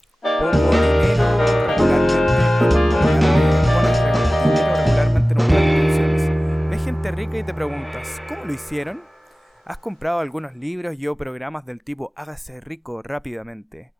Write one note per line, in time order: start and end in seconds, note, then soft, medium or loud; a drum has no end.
0.24 0.41 A#3 medium
0.24 0.41 D#4 medium
0.24 0.41 G4 medium
0.24 0.41 D5 medium
0.42 0.54 G#3 medium
0.42 0.54 D4 medium
0.42 0.54 F4 medium
0.42 0.54 C5 medium
0.53 1.00 D#2 medium
0.53 1.00 D#3 soft
0.53 0.71 G3 medium
0.53 1.00 A#3 soft
0.53 1.00 D4 soft
0.53 0.72 D4 medium
0.53 0.71 D#4 medium
0.53 1.00 G4 soft
0.53 0.71 A#4 medium
0.53 open hi-hat soft
0.72 1.12 G3 medium
0.72 1.12 D4 medium
0.72 1.12 D#4 medium
0.72 1.12 A#4 medium
0.72 snare medium
0.72 ride medium
1.03 1.14 A#2 medium
1.03 open hi-hat soft
1.14 1.62 A#1 medium
1.14 1.34 F3 medium
1.14 1.34 A#3 medium
1.14 1.34 D4 medium
1.14 1.34 G#4 medium
1.14 open hi-hat soft
1.38 1.66 G3 medium
1.38 1.66 D4 medium
1.38 1.66 D#4 medium
1.38 1.66 A#4 medium
1.47 closed hi-hat medium
1.66 1.77 A#3 medium
1.66 1.77 D4 medium
1.66 1.77 G4 medium
1.66 1.77 D#5 medium
1.66 muted upright bass stroke soft
1.77 2.24 F1 medium
1.77 2.25 F3 medium
1.77 2.71 G#3 medium
1.77 2.25 C4 soft
1.77 2.40 D#4 medium
1.77 2.25 D#4 medium
1.77 2.71 F4 medium
1.77 2.25 G#4 medium
1.77 2.72 C5 medium
1.77 open hi-hat soft
2.08 closed hi-hat medium
2.28 2.37 B1 medium
2.28 open hi-hat soft
2.38 2.68 A#1 medium
2.38 open hi-hat soft
2.60 3.00 F3 medium
2.60 3.00 A#3 medium
2.60 3.00 D4 soft
2.60 3.00 G#4 medium
2.70 2.99 D2 medium
2.70 2.90 A#3 medium
2.70 2.90 G#4 medium
2.70 2.90 D5 medium
2.70 closed hi-hat medium
2.74 2.90 F4 medium
2.90 3.03 G#3 medium
2.90 3.03 D4 medium
2.90 3.03 F4 medium
2.90 3.03 C5 medium
2.90 open hi-hat soft
3.00 3.60 D#2 medium
3.00 3.32 D#3 medium
3.00 3.32 A#3 soft
3.00 3.32 D4 soft
3.00 3.13 D#4 medium
3.00 3.32 G4 medium
3.00 open hi-hat soft
3.05 3.13 G3 medium
3.05 3.13 D4 medium
3.05 3.13 A#4 medium
3.21 3.62 G3 medium
3.21 3.62 D4 medium
3.21 3.62 D#4 medium
3.21 3.62 A#4 medium
3.21 snare medium
3.21 ride medium
3.33 3.50 D#3 medium
3.33 3.51 A#3 medium
3.33 3.51 D4 soft
3.33 3.51 G4 medium
3.51 open hi-hat soft
3.62 4.22 A#1 medium
3.62 3.83 G4 medium
3.62 3.82 D5 medium
3.62 open hi-hat soft
3.66 3.82 A#3 medium
3.66 3.84 D#4 medium
3.82 4.14 A#3 medium
3.82 4.15 G4 medium
3.82 4.14 D5 medium
3.82 4.14 D#5 medium
3.82 snare medium
3.94 closed hi-hat medium
4.13 4.27 A#3 medium
4.13 4.27 D#4 medium
4.13 4.27 G4 medium
4.13 4.27 D5 medium
4.13 snare soft
4.13 open hi-hat soft
4.24 4.83 D#2 medium
4.24 open hi-hat soft
4.30 5.17 A#3 medium
4.30 5.17 G4 medium
4.30 5.17 D5 medium
4.30 5.17 D#5 medium
4.44 4.55 D#3 medium
4.44 4.55 A#3 medium
4.44 4.55 D4 medium
4.44 4.56 G4 medium
4.56 closed hi-hat soft
4.75 open hi-hat soft
4.86 5.15 A#1 medium
4.86 open hi-hat soft
5.17 5.46 A#2 medium
5.38 snare medium
5.48 8.81 D#2 medium
5.48 8.77 D#2 medium
5.48 8.82 D#3 medium
5.48 8.82 D4 soft
5.48 8.84 F4 soft
5.48 8.84 G4 medium
5.48 kick medium
5.48 crash medium
5.69 cymbal swell medium